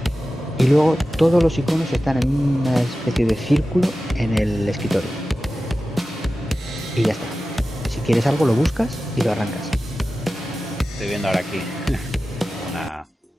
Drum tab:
CC |----------------|----------------|----------------|x---------------|
HH |o---o---o---o---|o---o---o---o---|o---o---o---o---|--o-o-o-o-o-o-o-|
SD |----o-------o---|---oo-------o---|---oo-------o---|----o-------o---|
BD |o------oo-o---o-|o------oo-o---o-|o------oo-o---o-|o-------o-o-----|

CC |----------------|x---------------|
HH |o-o-o-o-o-o-o-o-|--o-o-o-o-o-o-o-|
SD |----o-------o---|----o-------o---|
BD |o-------o-o-----|o-------o-o-----|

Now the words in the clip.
Y luego todos los iconos están en una especie de círculo en el escritorio. Y ya está. Si quieres algo lo buscas y lo arrancas. Estoy viendo ahora aquí alguna,